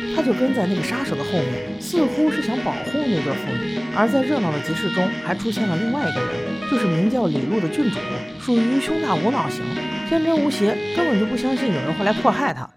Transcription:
Already playing: D#2
0.02 G#4
0.16 D#4 F#4 A#4, high conga, short guiro
0.31 A#4, short guiro
0.46 A#1 A#4, high conga, low conga, long guiro
0.62 A#1 G#4
0.76 A#1 D#4 F#4 C#5, high conga, short guiro
0.91 A#4, short guiro
1.06 G#1 G#4, high conga, low conga, long guiro
1.36 D#4 G#4 B4, high conga, short guiro
1.51 short guiro
1.66 D#2, high conga, low conga, long guiro
1.81 D#2
1.96 D#2 D#4 G#4 B4, high conga, low conga, short guiro
2.11 short guiro
2.26 D#2 A#4, high conga, low conga, long guiro
2.42 G#4
2.56 D#4 F#4 A#4, high conga, short guiro
2.71 A#4, short guiro
2.86 A#1 A#4, high conga, long guiro
3.01 A#1 G#4, high conga
3.16 A#1 D#4 F#4 A#4, short guiro
3.31 A#4, low conga, short guiro
3.46 D#2 A#4, high conga, low conga, long guiro
3.62 G#4
3.76 D#4 F#4 A#4, high conga, short guiro
3.92 A#4, short guiro
4.06 A#1 A#4, high conga, low conga, long guiro
4.22 A#1 G#4
4.36 A#1 D#4 F#4 A#4, high conga, short guiro
4.51 A#4, short guiro
4.66 D#2 A#4, high conga, low conga, long guiro
4.96 D#4 F#4 A#4, high conga, short guiro
5.11 short guiro
5.26 A#1, high conga, low conga, long guiro
5.41 A#1
5.56 D#4 F#4 A#4 F#5, high conga, low conga, short guiro
5.71 short guiro
5.86 G#1, high conga, low conga, long guiro
6.01 F#5
6.15 D#4 G#4 B4 D#5, high conga, short guiro
6.31 G#4, short guiro
6.46 D#2 C#5, high conga, low conga, long guiro
6.61 D#2 D#5
6.76 D#4 G#4 B4, high conga, short guiro
6.91 short guiro
7.05 D#2, high conga, long guiro
7.20 high conga
7.36 D#4 F#4 A#4, high conga, short guiro
7.51 F#4, low conga, short guiro
7.66 A#1 G#4, low conga, long guiro
7.81 A#1 A#4, low conga
7.96 A#1 D#4 F#4 A#4 D#5, low conga, short guiro
8.10 low conga, short guiro
8.26 D#2, high conga, long guiro
8.56 D#4 F#4 A#4, high conga, short guiro
8.71 short guiro
8.86 A#1 G#4, high conga, long guiro
9.02 A#1
9.16 A#1 D#4 F#4 A#4, high conga, short guiro
9.31 F#4, short guiro
9.46 D#2 F#4, high conga, long guiro
9.76 D#4 F#4 A#4, high conga, short guiro
9.91 low conga, short guiro
10.06 A#1, high conga, long guiro
10.21 A#1
10.36 A#1 D#4 F#4 A#4, high conga, low conga, short guiro
10.51 F#4, short guiro
10.66 G#1 G#4, high conga, long guiro
10.96 D#4 G#4 A#4 B4, high conga, short guiro
11.11 A#4, short guiro
11.27 D#2 G#4, high conga, long guiro
11.42 D#2
11.56 D#2 D#4 G#4 C#5, high conga, short guiro
11.72 short guiro
11.87 D#2 D#4, high conga, long guiro
12.17 D#4 F#4 A#4, high conga, short guiro
12.32 short guiro
12.47 high conga, long guiro

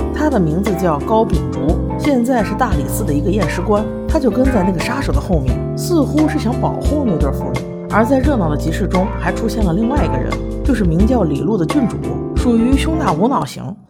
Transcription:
Already playing: D2 D3 C4 E4
0.00 F4 G4
0.31 closed hi-hat
0.50 closed hi-hat
0.65 F3 C4 E4 G4, cross-stick, closed hi-hat, muted conga
0.86 muted conga, high conga
0.99 D3 C4 E4 F4 G4, closed hi-hat, high conga, low conga
1.33 F2 F3 C4 D#4 A4, kick, closed hi-hat, muted conga
1.54 F3 C4 D#4 B4, muted upright bass stroke
1.63 C5
1.69 C2, kick, closed hi-hat
1.89 F3 C4 D#4 A4, high conga
2.03 cross-stick, closed hi-hat, muted conga, high conga
2.23 muted conga
2.37 A1 F3 C4 D#4 A4, closed hi-hat, high conga
2.72 A#1 A#2 G3 D4 C5, kick, closed hi-hat, muted conga, low conga
2.93 muted conga
3.07 closed hi-hat
3.41 G3 C4 D4 A#4, cross-stick, closed hi-hat
3.61 muted conga, high conga
3.75 A1 A2 A3 G4 C5, closed hi-hat, high conga, low conga
4.09 muted clean electric guitar stroke, kick, closed hi-hat
4.30 A2 A3 G4 D5, muted upright bass stroke, muted conga
4.45 G1 G3 C4 E4 A4, kick, closed hi-hat
4.64 high conga
4.78 G3 C4 E4 A4, muted upright bass stroke, cross-stick, closed hi-hat, muted conga, high conga
4.98 A1, muted conga
5.13 A2, kick, closed hi-hat, high conga
5.33 kick
5.47 D2 D3 C4 E4 G4 E5, kick, closed hi-hat, muted conga, low conga
5.56 F4
5.83 closed hi-hat
6.02 closed hi-hat
6.17 F3 C4 E4 G4, cross-stick, closed hi-hat
6.37 muted conga, high conga
6.50 D3 C4 F4 G4 E5, closed hi-hat, high conga, low conga
6.85 F2 F3 F4 A4 D#5, kick, closed hi-hat, muted conga
7.06 F3 F4 A4 D5, muted upright bass stroke
7.20 C2, kick, closed hi-hat
7.40 F3 C4 D#4 A4, high conga
7.54 cross-stick, closed hi-hat, muted conga, high conga
7.89 A1 F3 C4 D#4 A4, closed hi-hat, high conga
8.24 A#1 A#3 G4 C5 C#5, kick, closed hi-hat, muted conga, low conga
8.33 D5
8.44 muted conga
8.59 closed hi-hat
8.93 G3 C4 D4 A#4, cross-stick, closed hi-hat
9.13 muted conga, high conga
9.27 A1 A3 E4 G4 C5, closed hi-hat, high conga, low conga
9.61 muted clean electric guitar stroke, kick, closed hi-hat
9.81 A3 E4 G4 A#4, muted upright bass stroke, muted conga
9.90 C5
9.97 G1 G3 C4 E4 A4, kick, closed hi-hat
10.16 high conga
10.30 cross-stick, closed hi-hat, muted conga, high conga
10.50 closed hi-hat, muted conga
10.64 kick, closed hi-hat, high conga
10.85 kick
10.99 D2 D3 C4 E4 F4 G4, kick, closed hi-hat, muted conga, low conga
11.20 muted conga
11.35 closed hi-hat
11.69 F3 C4 E4 G4, cross-stick, closed hi-hat
11.89 muted conga, high conga
12.02 D3 C4 E4 F4 G4, closed hi-hat, high conga, low conga
12.37 F2 F3 C4 D#4 A4, kick, closed hi-hat, muted conga
12.57 F3 C4 D#4 A4, muted upright bass stroke, muted conga
12.72 C2, kick, closed hi-hat
12.92 A3 D#4 F4 C5, high conga
13.06 cross-stick, closed hi-hat, muted conga, high conga

